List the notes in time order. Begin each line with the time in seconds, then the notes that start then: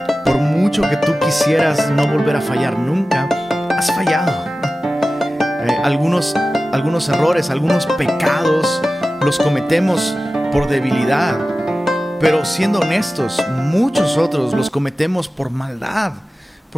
Already playing: F3 C4 A4 A#4
0.09 E5
0.26 D3 F5
0.45 E5
0.55 F5
0.65 D5
0.74 E5
0.83 D4 F5 G5
0.93 F5
1.02 D5
1.12 C5
1.21 D3 C5 D5
1.32 C5
1.41 D5
1.51 C5
1.59 A#4 F5
1.70 A4
1.78 A3 C5 E5
1.89 A#4
1.98 A4 F5
2.08 G4
2.18 A3 A4
2.27 G4
2.38 F4
2.46 E4
2.56 F3 C5
2.75 A4
3.11 F4 A5
3.31 A4 F5
3.51 F3 F5
3.70 G5
3.89 A#4 A5
4.07 C4 G5
4.26 A4 F5
4.46 C4
4.63 F5
4.83 D3 A4
5.02 F4 E5
5.21 F5
5.40 D4 G5
5.59 F4
5.69 A5
5.78 D3
6.16 G4
6.35 A3 G5
6.53 F4 F5
6.73 A3
7.11 F3 F5
7.30 D5
7.68 C4 D5
7.87 A#4 C5
8.05 F3 E5
8.24 C5 D5
8.43 C5 D5
8.63 C4 C5
8.82 C5 D5
9.01 F4 E5
9.21 C5
9.39 D3 D5
9.59 E5
9.68 F5
9.77 G5
9.87 F5
9.97 A3 E5
10.07 F5
10.16 G5
10.25 F5
10.34 D3 D5
10.44 A#4
10.53 A4
10.63 A#4
10.72 C5
10.82 A4
10.91 A3 F4
11.01 G4
11.11 A4
11.20 F4
11.29 D4 E4
11.39 D4
11.49 E4
11.58 F4
11.67 F3
11.86 C5 D5
12.24 C4 F5
12.43 A#4
12.62 F3
12.81 C5 F5
13.00 D5
13.19 C4
13.38 C5 E5
13.58 F4
13.95 D3 D5
14.14 A#4
14.52 A3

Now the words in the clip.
por mucho que tú quisieras no volver a fallar nunca, has fallado. Eh, algunos, algunos errores, algunos pecados los cometemos por debilidad, pero siendo honestos, muchos otros los cometemos por maldad,